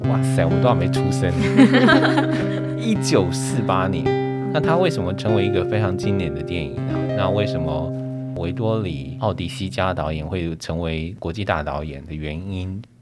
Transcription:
0.04 C3
0.51 G3
0.96 G4
1.43 G3
1.92 D#4
2.42 G3
2.95 C3
3.50 G3
4.06 G4
4.64 G3
5.29 F4
6.03 G3
6.77 C3
6.90 D#4
6.96 G4
7.02 C5
7.09 D#5

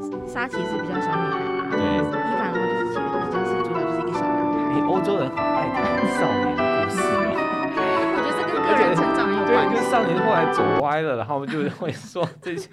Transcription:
0.13 B1 B2
0.53 A1 A2 B4
0.73 G1 G2
0.94 F#1 F#2 A4
1.13 G4
1.33 F#4
1.72 D2 D3 B4
2.13 C#2 C#3 A4
2.33 B1 B2
2.55 A#1 A#2 A#4
2.96 C#2 C#3 G#4
3.14 B1 B2
3.34 A#1 A#2 F#4
3.75 E4
4.14 B1 B2 D4
4.54 A1 A2
4.75 G1 G2
4.95 E1 E2 E4
5.37 D4 E5
5.56 C4
5.77 F#1 F#2 B3 D5
5.97 C5
6.17 G1 G2 B4
6.58 E1 E2 G4 E5
6.98 F#4 D5
7.18 E4
7.37 F#1 F#2 D#4 D#5
7.77 A1 A2 F#4 C#5
7.97 E4
8.17 G#1 G#2 D#4 B4
8.57 F#1 F#2 A4
8.97 G1 G2 E4 G4
9.38 D4
9.57 C4
9.77 F#1 F#2 B3 B4
10.17 B1 B2 A4
10.37 G4
10.58 A1 A2 C#4 F#4

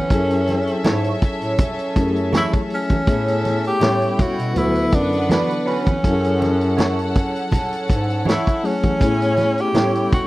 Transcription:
Already playing: D3 F#3 B3 C#4 E4 A4
0.09 F#2 F#3 C#4 E4 G#4 A4 E5, kick, closed hi-hat, muted conga
0.30 closed hi-hat
0.47 snare, closed hi-hat, muted conga
0.67 closed hi-hat
0.84 G#2 E4 A4 C#5, snare, closed hi-hat, high conga
1.04 closed hi-hat
1.22 kick, closed hi-hat
1.42 A2, closed hi-hat
1.58 kick, closed hi-hat, muted conga, low conga
1.79 closed hi-hat
1.95 F#2 F#3 A3 C#4 E4 G4, kick, closed hi-hat
2.03 G#4
2.16 closed hi-hat
2.33 E4 A4 C#5, snare, closed hi-hat, high conga
2.37 E4
2.53 kick, closed hi-hat
2.70 open hi-hat
2.74 C#4
2.89 kick, closed hi-hat, high conga
3.07 A2 A3 B3 C#4 E4 G#4 A4 E5, kick, closed hi-hat, muted conga
3.28 closed hi-hat
3.45 snare, closed hi-hat, muted conga
3.64 G4, closed hi-hat
3.80 A2 G3 B3 C#4 E4 G4 A4 C#5 G5, snare, closed hi-hat, high conga
4.02 closed hi-hat
4.19 F#4, kick, closed hi-hat, low conga
4.38 B2, closed hi-hat
4.55 D2 D3 F#3 B3 E4 A4 B4 F#5, closed hi-hat, muted conga, low conga
4.75 closed hi-hat
4.92 F#2 D4, kick, closed hi-hat
5.13 closed hi-hat
5.29 D4 F#4 B4, snare, closed hi-hat, high conga
5.50 closed hi-hat
5.66 C#4 D4 F#4 B4, open hi-hat
5.86 kick, closed hi-hat, high conga
6.03 F#2 F#3 C#4 E4 F#4 A4 F#5, kick, closed hi-hat
6.13 G#4
6.24 closed hi-hat
6.42 snare, closed hi-hat, muted conga
6.61 closed hi-hat
6.77 E4 A4 C#5, snare, closed hi-hat, high conga
6.99 closed hi-hat
7.15 kick, closed hi-hat
7.36 closed hi-hat
7.52 kick, closed hi-hat, muted conga, low conga
7.73 closed hi-hat
7.89 G#2, kick, closed hi-hat
8.10 closed hi-hat
8.25 E4 A4 C#5, snare, closed hi-hat, high conga
8.31 E4
8.47 kick, closed hi-hat
8.63 F#3 A3 C#4 E4 G#4, open hi-hat
8.67 C#4
8.83 kick, closed hi-hat, high conga
9.00 A2 A3 B3 C#4 E4 G#4 C#5 G#5, kick, closed hi-hat, muted conga
9.22 closed hi-hat
9.38 snare, closed hi-hat, muted conga
9.58 G4, closed hi-hat
9.74 A2 G3 B3 C#4 E4 G4 A4 C#5 G5, snare, closed hi-hat, high conga
9.95 closed hi-hat
10.12 F#4, kick, closed hi-hat, low conga

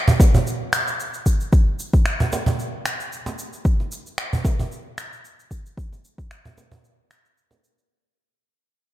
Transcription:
0.08 cajon bass, shaker
0.20 kick, cajon slap, shaker
0.34 cajon bass, shaker
0.47 shaker
0.73 finger snap, shaker
0.88 shaker
1.00 shaker
1.14 shaker
1.26 kick, shaker
1.41 shaker
1.53 kick, shaker
1.79 shaker
1.93 kick, shaker
2.06 finger snap, shaker
2.20 cajon bass, shaker
2.32 cajon slap, shaker
2.46 cajon bass, shaker
2.59 shaker
2.86 finger snap, shaker
3.00 shaker
3.13 shaker
3.26 cajon slap, shaker
3.39 shaker
3.53 shaker
3.65 kick, shaker
3.80 cajon slap
3.92 shaker
4.06 shaker
4.18 finger snap, shaker
4.33 cajon bass, shaker
4.45 kick, cajon slap, shaker
4.59 cajon bass, shaker
4.72 shaker
4.98 finger snap, shaker
5.13 shaker
5.25 shaker
5.40 shaker
5.51 kick, shaker
5.66 shaker
5.77 kick, shaker
5.92 cajon slap, shaker
6.05 shaker
6.18 kick, shaker
6.31 finger snap, shaker
6.45 cajon bass, shaker
6.58 cajon slap, shaker
6.72 cajon bass, shaker
6.84 shaker
7.11 finger snap, shaker
7.25 shaker
7.38 shaker
7.51 cajon slap, shaker
7.64 shaker
7.78 shaker

